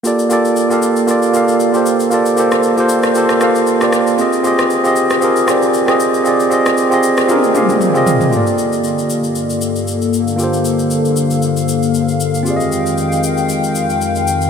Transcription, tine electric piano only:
X:1
M:4/4
L:1/16
Q:"Swing 16ths" 1/4=116
K:Gm
V:1 name="Tine electric piano"
[B,FGAd]2 [B,FGAd]2 z [B,FGAf]2 z [B,FGAd]2 [B,FGAf]2 z [B,FGAc]2 z | [B,FGAd]2 [B,FGAc]2 z [B,FGAc]2 z [B,FGAc]2 [B,FGAf]2 z [B,FGAd]2 z | [CFG_Ae]2 [CFGAe]2 z [CFGAe]2 z [CFGAB]2 [CFGAd]2 z [CFGAe]2 z | [CFG_Ad]2 [CFGAe]2 z [CFGAe]2 z [CFGAB]2 [CFGAf]2 z [CFGAe]2 z |
[A,B,FGAd]16 | [B,FGAc]16 | [CFG_Ade]16 |]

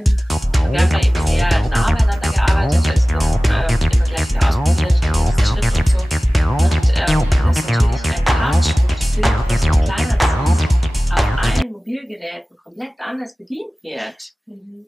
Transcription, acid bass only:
X:1
M:4/4
L:1/16
Q:1/4=124
K:Ebm
V:1 name="Acid bass" clef=bass
z2 E,, z E,, E, G, E,, z E,,2 E, A,, E, B,, E,, | z2 E,, z E,, E, G, E,, z E,,2 E, A,, E, B,, E,, | z2 E,, z E,, E, G, E,, z E,,2 E, A,, E, B,, E,, | z2 E,, z E,, E, G, E,, z E,, E, F,, D,, G, E, B,,- |
B,, E, E,, z E,, E, G, E,, z E,, z2 A,, E, B,, E,,- | E,, E, E,, z E,, E, G, E,, z E,, z2 A,, E, B,, E,, |]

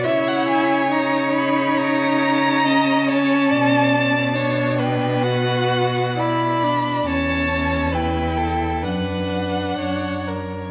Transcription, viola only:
X:1
M:4/4
L:1/8
Q:1/4=69
K:Bm
V:1 name="Viola"
E2 ^D4 C2- | C2 D2 F2 E D | C C E2 D4 |]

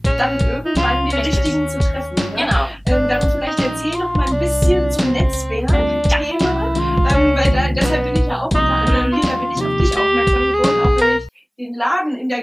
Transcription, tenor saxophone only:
X:1
M:4/4
L:1/16
Q:"Swing 16ths" 1/4=85
K:Ablyd
V:1 name="Tenor saxophone"
_D3 E F2 D8 z2 | D3 E3 F2 D4 C3 z | D3 =E3 F2 _D2 z2 _C3 z | E3 F3 G2 G3 A3 B2 |]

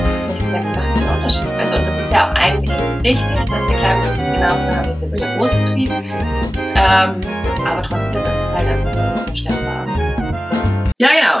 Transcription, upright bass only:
X:1
M:4/4
L:1/8
Q:"Swing" 1/4=176
K:Fm
V:1 name="Upright bass" clef=bass
F,,2 A,,2 D,,2 E,,2 | C,,2 E,,2 F,,2 D,,2 | B,,,2 A,,,2 C,,2 B,,,2 | (3E,, D,, =B,,, D,,2 E,,2 =A,,2 |
A,,2 G,,2 (3E,, C,, A,,, F,,2 | G,,2 F,,2 (3C,, B,,, G,,, A,,,2 | F,,,2 G,,,2 A,,, z B,,,2 | C,,2 (3E,, C,, B,,, F,,2 G,,2 |]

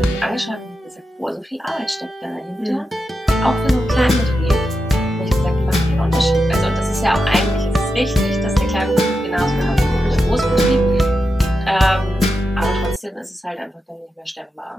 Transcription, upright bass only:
X:1
M:4/4
L:1/16
Q:1/4=74
K:Ador
V:1 name="Upright bass" clef=bass
z16 | A,,,3 C,,3 E,,3 z C,,6 | G,,,3 G,,,3 A,,,4 D,,4 F,,,2 | E,,,3 G,,,3 B,,,3 z G,,,6 |]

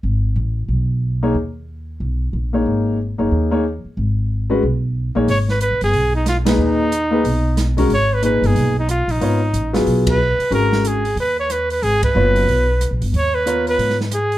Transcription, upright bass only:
X:1
M:4/4
L:1/8
Q:"Swing" 1/4=183
K:G#dor
V:1 name="Upright bass" clef=bass
G,,,2 =A,,,2 B,,,4 | D,,4 B,,,2 A,,,2 | G,,,3 F,,, D,,3 z | G,,,4 B,,,3 A,,, |
G,,,2- (3G,,, A,,, =G,,, B,,,4 | D,,4 B,,,4 | G,,,3 =G,,, B,,,3 A,,, | G,,,2 =A,,,2 B,,,3 z |
G,,,4 D,,4 | G,,,2 F,,,2 B,,,2- (3B,,, A,,, =G,,, | D,,4 G,,4 |]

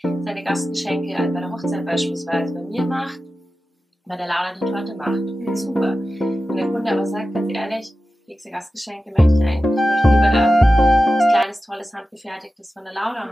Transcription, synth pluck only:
X:1
M:4/4
L:1/16
Q:"Swing 16ths" 1/4=105
K:Dm
V:1 name="Synth pluck"
[F,CDA]2 z [F,CDA]3 [F,CDA]2 [F,CDA]3 [F,CDA] z [F,CDA] z2 | [F,CDA]3 [F,CDA] z12 | [G,CEB]2 z [G,CEB]3 [G,CEB]2 [G,CEB]3 [G,CEB] z [G,CEB] [G,DFB]2 | [G,DFB]3 [G,DFB] z12 |
[A,DFc]2 z [A,DFc]3 [A,DFc]2 [A,DFc]3 [A,DFc] z [A,DFc] z2 |]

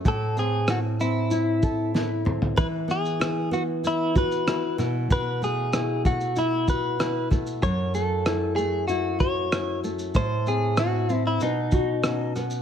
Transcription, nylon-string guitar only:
X:1
M:4/4
L:1/8
Q:1/4=95
K:Bmix
V:1 name="Nylon-string guitar"
A,, =C E C E A E C | E, B, E B, E F E B,, | B,, A, E A, E F E A, | F,, A, E A, E F E A, |
A,, =C E C B,, F ^C B, |]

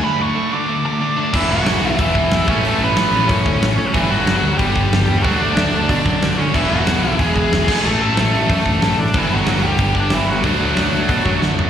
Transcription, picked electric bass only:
X:1
M:4/4
L:1/8
Q:1/4=184
K:Dlyd
V:1 name="Picked electric bass" clef=bass
z8 | E,,, E,,, E,,, B,,, E,,,2 E,,, A,,, | A,,, A,,, A,,, A,,, F,, D,, A,, A,, | =G,,, G,,, G,,, D,, G,,,2 G,,, E,, |
D,, D,, D,, D,, B,, F,, D, D, | E,,, E,,, E,,, B,,, E,,,2 E,,, A,,, | A,,, A,,, A,,, A,,, F,, D,, A,, A,, | =G,,, G,,, G,,, D,, G,,,2 G,,, G,,, |
D,, D,, D,, D,, B,, F,, D, F,, |]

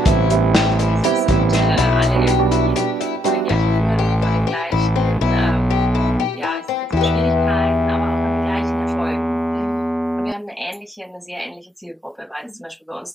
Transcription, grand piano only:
X:1
M:7/8
L:1/16
Q:1/4=122
K:Em
V:1 name="Grand piano"
z12 z2 | z8 z2 g2 e2 | z12 z2 | z12 z2 |
z12 z2 | z12 z2 |]
V:2 name="Grand piano"
[G,B,CE]2 [G,B,CE]4- [G,B,CE] z [G,B,CE]2 [G,B,CE]4 | z3 [G,B,DF]2 [G,B,DF]6 z [G,B,DF]2 | z12 z2 | z12 z2 |
z12 z2 | z12 z2 |]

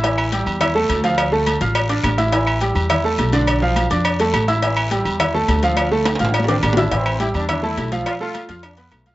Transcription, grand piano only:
X:1
M:4/4
L:1/8
Q:1/4=209
K:Ddor
V:1 name="Grand piano"
[E,Ee]2 [G,Gg]2 [Eee'] [A,Aa]2 [F,Ff]- | [F,Ff] [A,Aa]2 [Fff']2 [Ddd']2 [Eee'] | [E,Ee]2 [G,Gg]2 [Eee'] [A,Aa]2 [D,Dd]- | [D,Dd] [F,Ff]2 [Ddd']2 [A,Aa]2 [Eee'] |
[E,Ee]2 [G,Gg]2 [Eee'] [A,Aa]2 [F,Ff]- | [F,Ff] [A,Aa]2 [Fff']2 [Ddd']2 [Eee'] | [E,Ee]2 [G,Gg]2 [Eee'] [A,Aa]2 [F,Ff]- | [F,Ff] [A,Aa]2 [Fff']2 [B,Bb]2 [Fff'] |]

